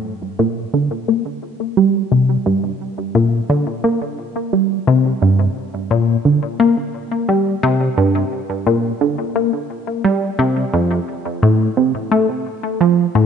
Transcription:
0.39 A#2
0.74 D3
1.08 A#3
1.77 G3
2.12 C3
2.46 G2
3.15 A#2
3.50 D3
3.84 A#3
4.53 G3
4.87 C3
5.22 G2
5.91 A#2
6.25 D3
6.60 A#3
7.29 G3
7.63 C3
7.98 G2
8.67 A#2
9.01 D3
9.36 A#3
10.05 G3
10.39 C3
10.74 F2
11.43 A2
11.77 C3
12.12 A3
12.81 F3
13.15 A2

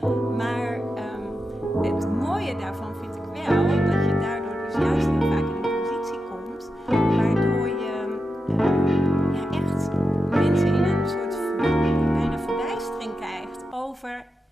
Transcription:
0.02 A2 B3 C4 B4
0.08 E4 G4
1.63 G#4
1.74 F#2 A3 C#4
1.80 E4 G#4
3.47 G1 A#3 D4 F4 A4
3.93 G4
4.74 D#2 A#3 C#4
4.79 F4 F#4
5.21 A#4
5.64 A#4
6.88 A1 B3 C4
6.93 E4 G4 A4
7.36 G4
8.48 A1
8.59 A3 C#4
8.64 F#1 E4 F#4 G#4
9.50 F#1
9.92 F#1
10.32 G1 A#3 D4 F4 A4
10.37 F4
10.79 G4
11.37 F4
11.59 A#3 C#4
11.63 D#2 F4 F#4 A#4
12.49 A#4

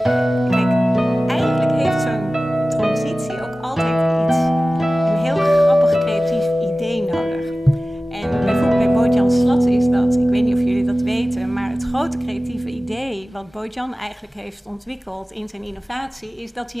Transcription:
Already playing: D5 E5
0.05 B2 F#5
0.50 F#3 E5
0.95 A3 D#5
1.39 D#3 E5
1.85 F#4 F#5
2.34 E5
2.79 A3 D#5
3.29 F#5
3.76 E3 E5
4.28 B3 G5
4.80 E4 E5
5.36 G4 D5
5.93 B4 E5
7.13 E4
8.23 E2
8.32 B2
8.42 G3
8.48 B3 E5
8.62 E4
8.71 B4

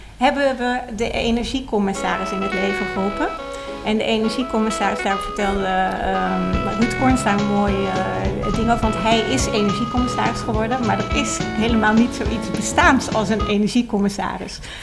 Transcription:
1.94 E3 G#3 B3 C#4 G#4 B4
2.11 B3 C#4 E4 G#4 B4
2.23 B3 C#4 G#4 B4
2.40 B3 C#4 E4 G#4 B4
2.52 E3 G#3 B3 C#4 F#4 G#4 B4
2.69 B3 C#4 F#4 G#4 B4
2.81 B3 C#4 G#4 B4
2.97 B3 C#4 E4 G#4 B4
3.10 E3 G#3 B3 C#4 G#4 B4
3.27 B3 C#4 E4 G#4 B4
3.38 B3 C#4 G#4 B4
3.56 B3 C#4 G#4 B4
3.67 E3 G#3 B3 C#4 G#4 B4
3.84 B3 C#4 G#4 B4
3.96 B3 C#4 G#4 B4
4.12 B3 C#4 G#4 B4
4.23 E3 G#3 B3 C#4 G#4 B4
4.41 C#4 E4 G#4 B4
4.54 B3 C#4 G#4 B4
4.70 B3 C#4 E4 G#4 B4
4.81 E3 G#3 B3 C#4 G#4 B4
4.98 B3 C#4 F#4 G#4 B4
5.10 B3 C#4 G#4 B4
5.28 B3 C#4 G#4 B4
5.38 E3 G#3 B3 C#4 F#4 G#4 B4
5.55 B3 C#4 E4 G#4 B4
5.66 B3 C#4 E4 G#4 B4
5.84 B3 C#4 G#4 B4
5.96 E3 G#3 B3 C#4 G#4 B4
6.12 B3 C#4 G#4 B4
6.23 B3 C#4 E4 G#4 B4
6.40 B3 C#4 G#4 B4
6.52 E1 C#3 E3 B3 C#4 E4 G#4 B4, kick, snare
6.70 E1 B3 C#4 G#4 B4, snare
6.81 E1 B3 C#4 F#4 G#4 B4, snare, hi-hat pedal
6.98 B1 B3 C#4 G#4 B4, snare
7.10 C#2 C#3 E3 B3 C#4 E4 G#4 B4, kick, snare
7.26 C#2 B3 C#4 E4 G#4 B4, snare
7.33 snare
7.38 C#2 B3 C#4 G#4 B4, snare, hi-hat pedal
7.55 C#2 B3 C#4 G#4 B4, snare
7.61 snare
7.66 E1 C#3 E3 B3 C#4 G#4 B4, kick, snare
7.84 E1 B3 G#4 B4, snare
7.96 E1 B3 C#4 G#4 B4, snare, hi-hat pedal
8.13 B1 B3 C#4 G#4 B4, snare
8.19 snare
8.25 C#2 C#3 E3 B3 C#4 G#4 B4, kick, snare
8.42 C#2 B3 C#4 G#4 B4, snare
8.48 snare
8.53 C#2 B3 C#4 E4 G#4 B4, snare, hi-hat pedal
8.70 C#2 B3 C#4 G#4 B4, snare
8.81 E1 C#3 E3 B3 C#4 E4 G#4 B4, kick, snare
8.99 E1 C#4 G#4 B4, snare
9.10 E1 B3 C#4 F#4 G#4 B4, snare, hi-hat pedal
9.28 B1 B3 C#4 G#4 B4, snare
9.40 C#2 C#3 E3 B3 C#4 G#4 B4, kick, snare
9.57 C#2 B3 C#4 E4 G#4 B4, snare
9.64 C#4, snare
9.68 C#2 B3 G#4 B4, snare, hi-hat pedal
9.84 C#2 B3 C#4 G#4 B4, snare
9.91 snare
9.97 E1 C#3 E3 B3 C#4 G#4 B4, kick, snare
10.14 E1 B3 C#4 G#4 B4, snare
10.25 E1 B3 C#4 G#4 B4, snare, hi-hat pedal
10.42 B1 B3 C#4 G#4 B4, snare
10.54 C#2 C#3 E3 B3 C#4 G#4 B4, kick, snare
10.71 C#2 C#4 G#4 B4, snare
10.77 snare
10.82 B1 B3 C#4 E4 G#4 B4, snare, hi-hat pedal
11.00 B1 B3 C#4 G#4 B4, snare
11.10 A1 F#3 A3 E4 A4 C#5, kick, snare
11.28 A1 E4 A4 C#5, snare
11.39 A1 F#3 E4 F#4 A4 C#5, snare, hi-hat pedal
11.57 E2 E4 A4 C#5, snare
11.63 snare
11.68 F#2 F#3 A3 E4 A4 C#5, kick, snare
11.85 F#2 E4 A4 C#5, snare
11.91 snare
11.97 F#2 F#3 C#4 E4 A4 C#5, snare, hi-hat pedal
12.14 F#2 E4 A4 C#5, snare
12.25 A1 F#3 A3 C#4 E4 A4 C#5, kick, snare
12.43 A1 E4 A4 C#5, snare
12.54 A1 F#3 E4 A4 C#5, snare, hi-hat pedal
12.71 E2 E4 A4 C#5, snare
12.83 F#2 F#3 A3 E4 A4 C#5, kick, snare
12.99 F#2 E4 A4 C#5, snare
13.06 snare
13.11 F#1 F#3 E4 A4 C#5, snare, hi-hat pedal
13.28 F#1 E4 A4 C#5, snare
13.39 E1 C#3 E3 B3 E4 G#4 B4, kick, snare

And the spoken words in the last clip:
hebben we de energiecommissaris in het leven geroepen. En de energiecommissaris, daar vertelde um, Ruud Korns daar een mooi uh, ding over. Want hij is energiecommissaris geworden. Maar er is helemaal niet zoiets bestaans als een energiecommissaris.